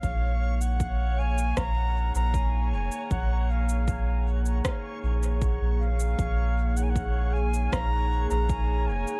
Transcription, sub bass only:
\new Staff \with { instrumentName = "Sub bass" } { \clef bass \time 4/4 \key bes \minor \tempo 4 = 78 bes,,2 bes,,8. bes,,8. f,,16 r16 | bes,,2 r8 bes,,8. bes,,8. | bes,,2 bes,,8. bes,,8. f,,16 r16 | }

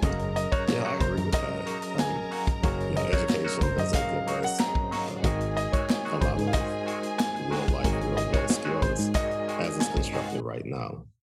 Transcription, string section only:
\new Staff \with { instrumentName = "String section" } { \time 4/4 \key ges \lydian \tempo 4 = 92 <bes' bes''>1~ | <bes' bes''>2. r32 <aes aes'>32 <bes bes'>32 <c' c''>32 <des' des''>32 <ees' ees''>32 <f' f''>32 <ges' ges''>32 | <aes' aes''>1~ | <aes' aes''>2. r32 <bes bes'>32 <c' c''>32 <des' des''>32 <ees' ees''>32 <f' f''>32 <ges' ges''>32 <aes' aes''>32 | }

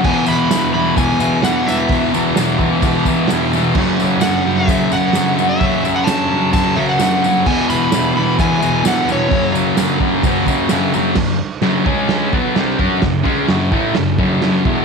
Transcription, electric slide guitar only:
\new Staff \with { instrumentName = "Electric slide guitar" } { \time 4/4 \key fis \minor \tempo 4 = 130 gis''8 b''4 b''8 gis''4 fis''8 e''8~ | e''8 r2. r8 | r4 fis''8. e''8. fis''4~ fis''16 e''16~ | e''8. fis''16 a''4 a''8 e''16 fis''4~ fis''16 |
gis''8 b''4 b''8 gis''4 fis''8 cis''8~ | cis''8 r2. r8 | r1 | r1 | }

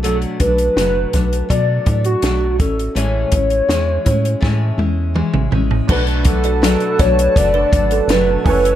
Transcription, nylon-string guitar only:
\new Staff \with { instrumentName = "Nylon-string guitar" } { \time 4/4 \key b \dorian \tempo 4 = 82 <b, fis a d'>8 <fis a d'>8 <b, fis a d'>8 <fis a d'>8 <b, fis a d'>8 <fis a d'>8 <b, fis a d'>8 <cis' e'>8 | <a, e gis cis' e'>8 <gis cis' e'>8 <e gis cis' e'>8 <gis cis' e'>8 <a, e gis cis' e'>8 <gis cis' e'>8 <e gis cis' e'>8 <gis cis' e'>8 | <b, fis a d'>8 <fis a d'>8 <b, fis a d'>8 <fis a d'>8 <b, fis a d'>8 <fis a d'>8 <b, fis a d'>8 <e a cis'>8 | }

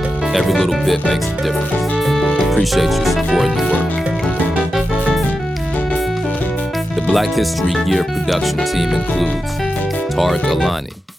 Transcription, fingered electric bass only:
\new Staff \with { instrumentName = "Fingered electric bass" } { \clef bass \time 4/4 \key d \major \tempo 4 = 179 d,4 a,,4 d,4 a,,4 | d,4 a,,4 d,4 a,,4 | a,,4 e,4 a,,4 e,4 | a,,4 e,4 a,,4 e,4 |
d,2 a,,4 b,,4 | a,,2 e,4 e,4 | d,2 a,,4 a,,4 | g,,2 d,4 cis,4 | }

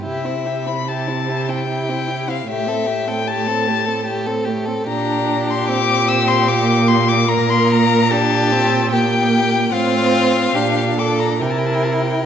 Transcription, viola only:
\new Staff \with { instrumentName = "Viola" } { \time 3/4 \key a \minor \tempo 4 = 74 e'16 c'16 e'16 c'16 e'16 c'16 e'16 c'16 e'16 c'16 e'16 c'16 | a16 c'16 a16 c'16 a16 c'16 a16 c'16 a16 c'16 a16 c'16 | \key g \dorian d'4 c'4 bes4 | bes4 d'8 c'8 bes4 |
c'4 d'4 e'4 | }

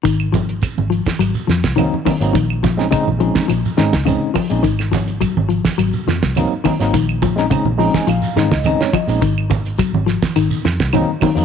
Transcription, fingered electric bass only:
\new Staff \with { instrumentName = "Fingered electric bass" } { \clef bass \time 4/4 \key aes \mixolydian \tempo 4 = 105 aes,,4~ aes,,16 aes,,8 r16 aes,,16 r16 f,16 c,8 r8 aes,,16 | bes,,4~ bes,,16 bes,,8 r16 bes,,16 r16 aes,16 des,8 r8 bes,,16 | aes,,4~ aes,,16 aes,,8 r16 aes,,16 r16 f,16 c,8 r8 aes,,16 | bes,,4~ bes,,16 bes,,8 r16 bes,,16 r16 aes,16 des,8 r8 bes,,16 |
aes,,4~ aes,,16 aes,,8 r16 aes,,16 r16 f,16 c,8 r8 f,16 | }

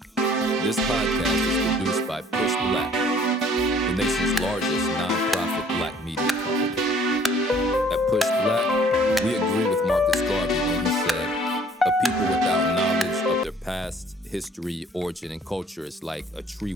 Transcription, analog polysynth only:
\new Staff \with { instrumentName = "Analog polysynth" } { \time 4/4 \key a \dorian \tempo 4 = 125 r16 <a c' g'>4 r16 <a c' g'>8. r16 <a c' g'>4 r16 <a c' g'>16 | r8. <b d' fis'>4 r16 <b d' fis'>8. r16 <b d' fis'>4 | r16 <a c' g'>4 r16 <a c' g'>8. r16 <a c' e'>4 r16 <a c' g'>16 | r8. <b d' g'>4 r16 <b d' fis'>8. r16 <b d' g'>4 |
r4 <a c' g'>8 r16 <a c' g'>8 r16 <a c' e'>4. | r4 <b d' fis'>8 r16 <b d' fis'>8 r16 <b d' a'>4. | r4 <a c' g'>8 r16 <a c' g'>8 r16 <a c' g'>4. | }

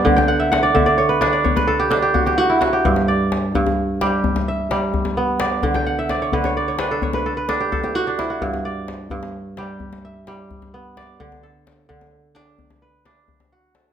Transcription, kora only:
<<
  \new Staff \with { instrumentName = "Kora" } { \time 12/8 \key g \lydian \tempo 4. = 86 << { d''8 r1 r4. | r8 d''4. r8 g'4 e''4. r8 d''8~ | d''8 r1 r4. | r8 d''4. r8 g'4 e''4. r8 d''8~ |
d''8 a'4. r8 d'4 b'4. r8 a'8 | } \\ { r16 g''16 fis''16 e''16 fis''16 d''16 e''16 d''16 cis''16 b'16 cis''16 d''16 cis''16 b'16 a'16 g'16 a'16 g'16 fis'16 g'16 fis'16 e'16 fis'16 g'16~ | g'16 r1 r4. r16 | r16 g''16 fis''16 e''16 d''16 cis''16 b'16 cis''16 d''16 cis''16 b'16 a'16 cis''16 b'16 a'16 b'16 a'16 g'16 a'16 g'16 fis'16 d'16 e'16 fis'16~ | fis'16 r1 r4. r16 |
r1. | } >> }
  \new Staff \with { instrumentName = "Kora" } { \clef bass \time 12/8 \key g \lydian d4 r8 d4 d'4 r8 d'4 fis'4 | g,4 r8 g,4 g4 r8 g4 b4 | d4 r8 d4 d'4 r8 d'4 fis'4 | g,4 r8 g,4 g4 r8 g4 b4 |
d4 r8 d4 d'4 r8 d'4 fis'4 | }
>>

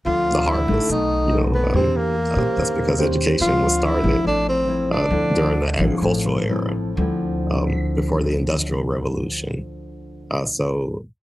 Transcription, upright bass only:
\new Staff \with { instrumentName = "Upright bass" } { \clef bass \time 4/4 \key d \minor \tempo 4 = 136 d,4. a,,16 r16 b,,2 | e,4. bes,16 r16 ees,2 | d,4. a,,16 r16 a,,2 | d,4. a,,16 r16 a,,2 |
d,1~ | d,1 | }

